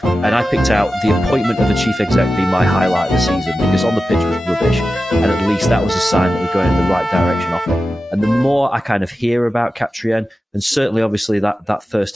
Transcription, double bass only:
0, 0, Header, 1, 2, 480
1, 0, Start_track
1, 0, Key_signature, 0, "minor"
1, 0, Tempo, 509771
1, 40, Time_signature, 4, 2, 24, 8
1, 9063, End_track
2, 0, Start_track
2, 0, Title_t, "Double bass"
2, 0, Program_c, 0, 43
2, 35, Note_on_c, 0, 41, 102
2, 241, Note_off_c, 0, 41, 0
2, 528, Note_on_c, 0, 36, 101
2, 730, Note_off_c, 0, 36, 0
2, 1013, Note_on_c, 0, 41, 96
2, 1213, Note_off_c, 0, 41, 0
2, 1493, Note_on_c, 0, 36, 95
2, 1690, Note_off_c, 0, 36, 0
2, 1960, Note_on_c, 0, 35, 98
2, 2162, Note_off_c, 0, 35, 0
2, 2445, Note_on_c, 0, 30, 101
2, 2643, Note_off_c, 0, 30, 0
2, 2918, Note_on_c, 0, 35, 102
2, 3116, Note_off_c, 0, 35, 0
2, 3393, Note_on_c, 0, 30, 106
2, 3592, Note_off_c, 0, 30, 0
2, 3877, Note_on_c, 0, 40, 97
2, 4073, Note_off_c, 0, 40, 0
2, 4360, Note_on_c, 0, 35, 109
2, 4551, Note_off_c, 0, 35, 0
2, 4832, Note_on_c, 0, 40, 106
2, 5027, Note_off_c, 0, 40, 0
2, 5306, Note_on_c, 0, 35, 109
2, 5502, Note_off_c, 0, 35, 0
2, 5777, Note_on_c, 0, 41, 104
2, 5979, Note_off_c, 0, 41, 0
2, 6252, Note_on_c, 0, 36, 106
2, 6459, Note_off_c, 0, 36, 0
2, 6744, Note_on_c, 0, 41, 89
2, 6949, Note_off_c, 0, 41, 0
2, 7234, Note_on_c, 0, 40, 94
2, 7441, Note_off_c, 0, 40, 0
2, 7730, Note_on_c, 0, 33, 56
2, 7930, Note_off_c, 0, 33, 0
2, 9063, End_track
0, 0, End_of_file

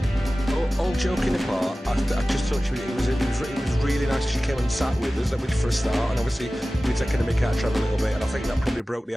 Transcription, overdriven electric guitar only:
0, 0, Header, 1, 2, 480
1, 0, Start_track
1, 0, Key_signature, 0, "minor"
1, 0, Tempo, 454545
1, 34, Time_signature, 4, 2, 24, 8
1, 9292, End_track
2, 0, Start_track
2, 0, Title_t, "Overdriven electric guitar"
2, 0, Program_c, 0, 29
2, 35, Note_on_c, 0, 55, 81
2, 503, Note_off_c, 0, 55, 0
2, 514, Note_on_c, 0, 67, 82
2, 625, Note_off_c, 0, 67, 0
2, 885, Note_on_c, 0, 59, 105
2, 1112, Note_off_c, 0, 59, 0
2, 1125, Note_on_c, 0, 55, 78
2, 1229, Note_off_c, 0, 55, 0
2, 1234, Note_on_c, 0, 59, 77
2, 1345, Note_off_c, 0, 59, 0
2, 1956, Note_on_c, 0, 55, 83
2, 2079, Note_off_c, 0, 55, 0
2, 2195, Note_on_c, 0, 59, 82
2, 2306, Note_off_c, 0, 59, 0
2, 2323, Note_on_c, 0, 67, 76
2, 2422, Note_off_c, 0, 67, 0
2, 2431, Note_on_c, 0, 62, 102
2, 2550, Note_off_c, 0, 62, 0
2, 2562, Note_on_c, 0, 53, 73
2, 2667, Note_off_c, 0, 53, 0
2, 2912, Note_on_c, 0, 55, 84
2, 3037, Note_off_c, 0, 55, 0
2, 3153, Note_on_c, 0, 59, 81
2, 3271, Note_off_c, 0, 59, 0
2, 3283, Note_on_c, 0, 62, 77
2, 3382, Note_off_c, 0, 62, 0
2, 3392, Note_on_c, 0, 67, 82
2, 3511, Note_off_c, 0, 67, 0
2, 3525, Note_on_c, 0, 55, 77
2, 3580, Note_off_c, 0, 55, 0
2, 3634, Note_on_c, 0, 55, 74
2, 3752, Note_off_c, 0, 55, 0
2, 3763, Note_on_c, 0, 67, 74
2, 3857, Note_off_c, 0, 67, 0
2, 3872, Note_on_c, 0, 57, 85
2, 4342, Note_off_c, 0, 57, 0
2, 4354, Note_on_c, 0, 69, 81
2, 4465, Note_off_c, 0, 69, 0
2, 4722, Note_on_c, 0, 60, 104
2, 4950, Note_off_c, 0, 60, 0
2, 4962, Note_on_c, 0, 57, 75
2, 5067, Note_off_c, 0, 57, 0
2, 5073, Note_on_c, 0, 60, 81
2, 5185, Note_off_c, 0, 60, 0
2, 5794, Note_on_c, 0, 57, 80
2, 5918, Note_off_c, 0, 57, 0
2, 6033, Note_on_c, 0, 60, 78
2, 6145, Note_off_c, 0, 60, 0
2, 6166, Note_on_c, 0, 69, 80
2, 6264, Note_off_c, 0, 69, 0
2, 6274, Note_on_c, 0, 64, 101
2, 6391, Note_off_c, 0, 64, 0
2, 6405, Note_on_c, 0, 55, 77
2, 6509, Note_off_c, 0, 55, 0
2, 6753, Note_on_c, 0, 57, 86
2, 6878, Note_off_c, 0, 57, 0
2, 6992, Note_on_c, 0, 57, 81
2, 7111, Note_off_c, 0, 57, 0
2, 7125, Note_on_c, 0, 60, 104
2, 7180, Note_off_c, 0, 60, 0
2, 7234, Note_on_c, 0, 69, 102
2, 7358, Note_off_c, 0, 69, 0
2, 7365, Note_on_c, 0, 55, 77
2, 7469, Note_off_c, 0, 55, 0
2, 7474, Note_on_c, 0, 62, 81
2, 7585, Note_off_c, 0, 62, 0
2, 7603, Note_on_c, 0, 64, 77
2, 7660, Note_off_c, 0, 64, 0
2, 7713, Note_on_c, 0, 57, 88
2, 8182, Note_off_c, 0, 57, 0
2, 8194, Note_on_c, 0, 69, 84
2, 8305, Note_off_c, 0, 69, 0
2, 8566, Note_on_c, 0, 60, 102
2, 8792, Note_off_c, 0, 60, 0
2, 8802, Note_on_c, 0, 57, 75
2, 8907, Note_off_c, 0, 57, 0
2, 8913, Note_on_c, 0, 60, 84
2, 9024, Note_off_c, 0, 60, 0
2, 9292, End_track
0, 0, End_of_file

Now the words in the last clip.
All, all joking apart, I, I just thought she was, it was it was it was really nice. She came and sat with us, which for a start, and obviously we were taking a mick out of Trev a little bit, and I think that probably broke the